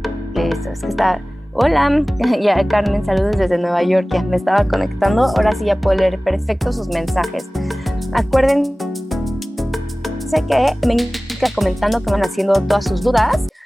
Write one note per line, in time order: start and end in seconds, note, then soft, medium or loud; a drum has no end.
0.04 0.32 F#1 medium
0.04 0.33 G#3 medium
0.04 0.34 B3 medium
0.04 0.34 C#4 medium
0.04 0.34 E4 medium
0.04 cross-stick medium
0.36 0.84 G#1 medium
0.36 0.54 G#3 loud
0.36 0.54 B3 medium
0.36 0.55 C#4 medium
0.36 0.55 E4 loud
0.52 cross-stick medium
0.83 1.31 E1 medium
0.83 1.01 G#3 medium
0.83 1.01 B3 medium
0.83 1.01 C#4 medium
0.83 1.02 E4 medium
0.98 cross-stick medium
1.30 1.57 G#1 loud
1.61 2.15 F#1 loud
1.61 2.04 F#3 loud
1.61 2.04 A3 medium
1.61 2.04 C#4 medium
1.61 2.04 F#4 loud
1.61 kick loud
2.08 2.26 F#3 medium
2.08 2.26 A3 medium
2.08 2.26 C#4 medium
2.08 2.27 F#4 medium
2.08 kick medium
2.24 cross-stick medium
2.54 2.82 C#2 medium
2.54 2.73 F#3 medium
2.54 2.73 A3 medium
2.54 2.73 C#4 medium
2.54 2.73 F#4 medium
2.70 cross-stick medium
2.86 3.26 F#1 loud
2.86 3.29 F#3 loud
2.86 3.29 A3 medium
2.86 3.29 C#4 medium
2.86 3.29 F#4 loud
2.86 kick medium
3.17 kick medium
3.33 3.46 F#1 medium
3.33 3.51 F#3 medium
3.33 3.51 A3 medium
3.33 3.51 C#4 medium
3.33 3.52 F#4 medium
3.33 kick medium
3.80 3.98 F#3 medium
3.80 3.98 A3 medium
3.80 3.98 C#4 medium
3.80 3.98 F#4 medium
4.11 4.38 B1 loud
4.11 4.54 F#3 loud
4.11 4.54 B3 medium
4.11 4.54 D4 medium
4.11 4.54 F#4 loud
4.58 4.98 A1 medium
4.58 5.01 F#3 medium
4.58 5.01 B3 medium
4.58 5.01 D4 medium
4.58 5.01 F#4 medium
4.58 kick medium
4.74 cross-stick medium
5.04 5.32 B1 medium
5.04 5.33 F#3 medium
5.04 5.34 B3 medium
5.04 5.34 D4 medium
5.04 5.34 F#4 medium
5.36 5.85 C#2 medium
5.36 5.54 F#3 loud
5.36 5.55 B3 medium
5.36 5.55 D4 medium
5.36 5.55 F#4 loud
5.36 kick medium
5.52 cross-stick medium
5.83 6.23 B1 medium
5.83 6.01 F#3 medium
5.83 6.01 B3 medium
5.83 6.02 D4 medium
5.83 6.02 F#4 medium
5.83 kick medium
5.98 cross-stick medium
6.30 6.57 D2 loud
6.61 7.15 F#1 loud
6.61 7.04 F#3 loud
6.61 7.04 A3 medium
6.61 7.04 C#4 medium
6.61 7.04 F#4 loud
6.61 kick loud
6.61 shaker medium
6.77 shaker soft
6.92 shaker medium
7.08 7.26 F#3 medium
7.08 7.26 A3 medium
7.08 7.27 C#4 medium
7.08 7.27 F#4 medium
7.08 kick medium
7.08 shaker medium
7.24 cross-stick medium
7.24 shaker medium
7.39 shaker medium
7.55 7.82 C#2 medium
7.55 7.73 F#3 medium
7.55 7.73 A3 medium
7.55 7.73 C#4 medium
7.55 7.74 F#4 medium
7.55 shaker soft
7.70 cross-stick medium
7.70 shaker medium
7.86 8.27 F#1 loud
7.86 8.29 F#3 loud
7.86 8.29 A3 medium
7.86 8.29 C#4 medium
7.86 8.29 F#4 loud
7.86 kick medium
7.86 shaker medium
8.02 shaker medium
8.17 kick medium
8.17 shaker soft
8.33 8.46 F#1 loud
8.33 8.51 F#3 medium
8.33 8.51 A3 medium
8.33 8.52 C#4 medium
8.33 8.52 F#4 medium
8.33 kick medium
8.33 shaker medium
8.49 shaker medium
8.64 shaker soft
8.80 8.98 F#3 medium
8.80 8.98 A3 medium
8.80 8.98 C#4 medium
8.80 8.98 F#4 medium
8.80 shaker medium
8.95 shaker medium
9.11 9.38 E1 loud
9.11 9.54 G#3 medium
9.11 9.54 B3 medium
9.11 9.54 C#4 medium
9.11 9.54 E4 loud
9.11 shaker medium
9.27 shaker soft
9.42 closed hi-hat medium
9.42 shaker medium
9.58 10.06 E1 medium
9.58 10.01 G#3 medium
9.58 10.01 B3 medium
9.58 10.01 C#4 medium
9.58 10.01 E4 medium
9.58 shaker medium
9.74 cross-stick medium
9.74 shaker medium
9.89 shaker medium
10.05 10.32 F#1 medium
10.05 10.33 G#3 medium
10.05 10.34 B3 medium
10.05 10.34 C#4 medium
10.05 10.34 E4 medium
10.05 cross-stick medium
10.05 closed hi-hat medium
10.05 shaker soft
10.20 shaker medium
10.36 10.85 G#1 medium
10.36 10.54 G#3 loud
10.36 10.54 B3 medium
10.36 10.55 C#4 medium
10.36 10.55 E4 loud
10.36 kick loud
10.36 shaker medium
10.52 cross-stick medium
10.52 shaker medium
10.68 closed hi-hat medium
10.68 shaker soft
10.83 11.31 E1 medium
10.83 11.01 G#3 medium
10.83 11.01 B3 medium
10.83 11.01 C#4 medium
10.83 11.02 E4 medium
10.83 kick medium
10.83 shaker medium
10.99 snare medium
10.99 shaker medium
11.14 snare medium
11.14 shaker soft
11.30 11.57 G#1 loud
11.30 snare medium
11.30 closed hi-hat medium
11.30 shaker medium
11.45 snare medium
11.45 shaker medium
11.61 12.15 F#1 loud
11.61 12.04 F#3 medium
11.61 12.04 A3 medium
11.61 12.04 C#4 medium
11.61 12.04 F#4 loud
11.61 kick loud
11.61 high bongo medium
11.61 shaker medium
11.77 shaker soft
11.92 closed hi-hat medium
11.92 shaker medium
12.08 12.26 F#3 medium
12.08 12.26 A3 medium
12.08 12.27 C#4 medium
12.08 12.27 F#4 medium
12.08 kick medium
12.08 shaker medium
12.24 cross-stick medium
12.24 shaker medium
12.39 shaker medium
12.55 12.82 C#2 medium
12.55 12.73 F#3 medium
12.55 12.73 A3 medium
12.55 12.73 C#4 medium
12.55 12.74 F#4 medium
12.55 closed hi-hat medium
12.55 high bongo soft
12.55 shaker soft
12.70 cross-stick medium
12.70 shaker medium
12.86 13.26 F#1 loud
12.86 13.29 F#3 loud
12.86 13.29 A3 loud
12.86 13.29 C#4 medium
12.86 13.29 F#4 loud
12.86 kick medium
12.86 high bongo medium
12.86 shaker medium
13.02 shaker medium
13.17 kick medium
13.17 closed hi-hat medium
13.17 shaker soft
13.33 13.46 F#1 medium
13.33 13.49 F#3 medium
13.33 13.49 A3 medium
13.33 13.49 C#4 medium
13.33 13.49 F#4 medium
13.33 kick medium
13.33 high bongo medium
13.33 shaker medium